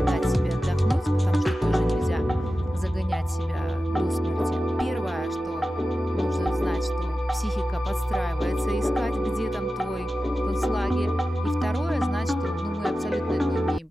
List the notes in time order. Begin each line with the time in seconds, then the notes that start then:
Already playing: B1 A3 C#4 D4 F#4 B4 B5 D6
0.07 C#4, low woodblock, shaker
0.23 B1 A4, closed hi-hat, shaker
0.35 kick, closed hi-hat, shaker
0.51 closed hi-hat, shaker
0.62 F#1 F#4, shaker
0.79 closed hi-hat, udu, shaker
0.90 kick, closed hi-hat, low woodblock, shaker
1.06 F#1 D4, closed hi-hat, shaker
1.19 shaker
1.34 D4, closed hi-hat, shaker
1.45 F#4, kick, clap, closed hi-hat, shaker
1.60 A1 A3 C#4 D4 F#4, closed hi-hat, shaker
1.72 A3 B3 D4 F#4, low woodblock, shaker
1.90 closed hi-hat, shaker
2.01 E2 E4 B4 A5 D6, impact, shaker
2.16 A3 B3 D4 F#4, shaker
2.29 low woodblock, shaker
2.46 shaker
2.58 shaker
2.74 shaker
2.86 shaker
3.02 shaker
3.12 low woodblock, shaker
3.29 shaker
3.41 shaker
3.57 shaker
3.69 shaker
3.85 shaker
3.94 A3 B3 D4 F#4, low woodblock, shaker
4.13 shaker
4.24 shaker
4.36 A3 B3 D4, shaker
4.40 F#4
4.52 shaker
4.68 shaker
4.79 low woodblock, shaker
4.96 shaker
5.08 shaker
5.24 shaker
5.35 shaker
5.51 shaker
5.62 low woodblock, shaker
5.77 A3 B3 D4 F#4, shaker
5.91 shaker
6.07 shaker
6.17 A3 C#4 D4 F#4, shaker
6.35 shaker
6.45 B1 F#4, low woodblock, shaker
6.60 A3 C#4 D4 F#4, shaker
6.74 shaker
6.90 shaker
7.02 shaker
7.18 shaker
7.29 low woodblock, shaker
7.46 shaker
7.58 shaker
7.74 shaker
7.86 shaker
8.02 shaker
8.13 low woodblock, shaker
8.30 shaker
8.39 A3 C#4 D4 F#4, shaker
8.57 shaker
8.68 B5, shaker
8.82 A3 C#4 D4 F#4, shaker
8.96 low woodblock, shaker
9.13 shaker
9.25 shaker
9.40 shaker
9.53 shaker
9.68 shaker
9.80 low woodblock, shaker
9.96 shaker
10.08 shaker
10.22 A3 C#4 D4 F#4, shaker
10.36 shaker
10.52 shaker
10.61 A3 B3 D4 F#4, low woodblock, shaker
10.80 shaker
10.90 E2 B3 E4 A5, shaker
11.05 A3 B3 D4 F#4, shaker
11.19 low woodblock, shaker
11.35 shaker
11.45 D4, shaker
11.62 B3, shaker
11.75 shaker
11.89 D4, shaker
12.01 B3, low woodblock, shaker
12.19 shaker
12.29 C#4, shaker
12.45 A4, shaker
12.58 shaker
12.74 shaker
12.83 A3 B3 D4 F#4, low woodblock, shaker
13.02 shaker
13.12 B4, shaker
13.26 A3 B3 D4, shaker
13.30 F#4
13.40 C#4, shaker
13.56 A4, shaker
13.68 D4, low woodblock, shaker